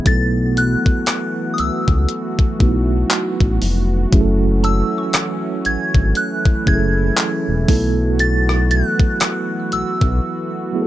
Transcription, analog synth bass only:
0.06 B1
1.59 C#2
1.88 C#2
2.39 B1
2.61 B1
3.41 A1
3.62 F1
4.13 F#1
5.66 G#1
5.95 G#1
6.46 F#1
6.67 F#1
7.48 E1
7.69 B1
9.73 B1
10.02 B1

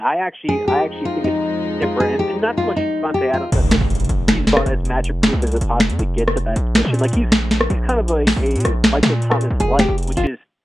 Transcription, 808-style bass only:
3.52 F1
3.81 F1
4.09 F1
4.66 F1
5.33 C2
5.61 F1
5.90 F2
5.99 F1
6.56 A#1
6.85 A#2
7.13 A#1
7.70 A#1
8.36 A#1
8.55 A#2
8.65 A#1
9.03 A#2
9.50 A#1
9.60 F1
9.88 F1
10.17 F1

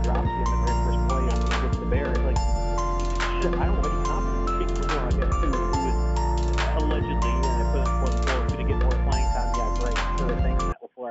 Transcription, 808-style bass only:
Already playing: A#1
0.25 A#1
1.73 A#1
1.94 A#1
2.36 F1
3.63 F1
5.11 F1
5.32 F1
5.74 A#1
7.01 A#1
8.49 A#1
8.70 A#1
9.12 F1
10.39 F1

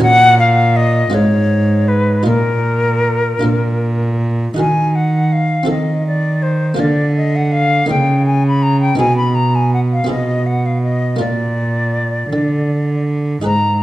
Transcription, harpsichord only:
Already playing: C#4
0.00 A#2 F#4 A#4
1.10 B3 F4 B4
1.14 G#2
2.23 D#4 F4 A#4
2.27 A#2
3.39 D4 F4 A#4
3.44 A#2
4.54 D#4 F#4 A#4
4.59 D#3
5.63 C4 F4 A4
5.68 D#3
6.74 A#3 F4 A#4
6.79 D3
7.86 A#3 D#4 A#4
7.91 C#3
8.95 B3 D#4 G#4
9.00 B2
10.04 B3 F4 G#4
10.09 B2
11.16 A#3 F4 A#4
11.21 A#2
12.33 D3
13.41 D#4 G#4 B4
13.46 G#2

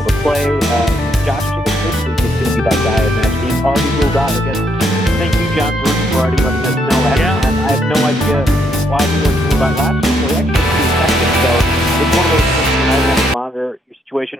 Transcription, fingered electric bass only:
0.09 G1
0.35 G1
0.61 E2
0.88 D2
1.14 G1
1.40 G1
1.66 G1
1.92 D#2
2.19 E1
2.45 D2
2.71 E1
2.97 G1
3.24 E1
3.50 B1
3.76 D2
4.02 A1
4.28 A1
4.54 A1
4.81 G2
5.07 E2
5.33 A1
5.59 A1
5.85 A1
6.12 E2
6.38 D2
6.64 C3
6.90 D2
7.17 F#2
7.43 D2
7.69 A2
7.95 C3
8.21 F#1
8.47 G1
8.73 G1
8.99 E2
9.25 E2
9.51 D2
9.78 D2
10.03 D2
10.30 D#2
10.56 E1
10.82 E1
11.07 E1
11.34 E1
11.61 E1
11.85 D2
12.12 E1
12.39 C2
12.64 C2
13.17 C2

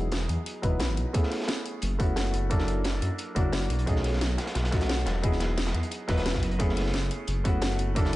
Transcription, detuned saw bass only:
Already playing: E1
0.29 E2
0.63 E1
0.80 B1
0.89 G#1
0.97 B1
1.83 F#1
2.00 F#1
2.34 F#1
3.02 F#2
3.36 F#1
3.70 B1
4.55 B1
4.72 B1
5.06 E1
5.74 E2
6.09 E1
6.34 B1
6.43 F#1
7.28 F#1
7.45 F#1
7.79 F#1

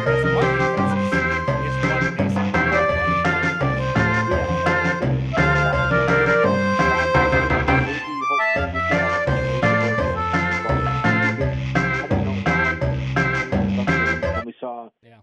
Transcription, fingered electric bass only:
0.06 C2
0.77 G2
1.12 E2
1.48 C2
2.18 G2
2.54 E2
2.89 F2
3.60 C2
3.96 A2
4.31 F2
5.02 C2
5.37 D2
5.72 C2
6.43 G2
6.79 E2
7.14 C2
7.32 C2
7.50 C2
7.67 C2
8.56 F2
9.27 C2
9.63 A2
9.98 F2
10.69 C2
11.04 A2
11.39 C2
12.11 G2
12.46 E2
12.81 C2
13.52 G2
13.87 E2
14.23 F2

